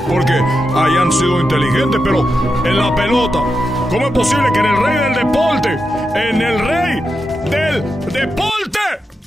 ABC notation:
X:1
M:6/8
L:1/16
Q:3/8=58
K:Cm
V:1 name="Flute section"
g a =b c' d'2 c'4 _d'2- | _d'4 b2 =b4 z2 | _c'4 g2 a6 | g4 =e2 d6 |]
V:2 name="Grand piano"
C,,2 E2 c2 G,2 E2 C2 | =B,,,2 ^D2 ^d2 =B,2 D2 d2 | A,,2 E2 e2 _C2 E2 e2 | =E,,2 =B,2 [G=e]2 G,,2 B,2 [Gf]2 |]
V:3 name="Viola section"
[G,E]2 [G,E]2 [G,E]2 [G,E]2 [G,E]2 [G,E]2 | [=B,^D]2 [B,D]2 [B,D]2 [B,D]2 [B,D]2 [B,D]2 | [_CE]2 [CE]2 [CE]2 [CE]2 [CE]2 [CE]2 | [=B,=E]2 [B,E]2 [B,E]2 [B,F]2 [B,F]2 [B,F]2 |]
V:4 name="Harp"
[C,G,G]2 G,2 C2 G2 E2 G,2 | =B,,2 =B,2 ^d2 =B2 ^D2 B,2 | A,,2 _C2 e2 _c2 E2 C2 | =E,,2 =B,2 [G=e]2 G,,2 B,2 [Gf]2 |]
V:5 name="Cello section" clef=bass
C,6 C,6 | =B,,6 B,,6 | A,,6 A,,6 | =E,,6 G,,6 |]
V:6 name="Double bass section" clef=bass
C,,6 C,,6 | =B,,,6 B,,,6 | A,,,6 A,,,6 | =E,,,6 G,,,6 |]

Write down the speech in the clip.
Porque hayan sido inteligentes, pero en la pelota. ¿Cómo es posible que en el rey del deporte, en el rey del deporte,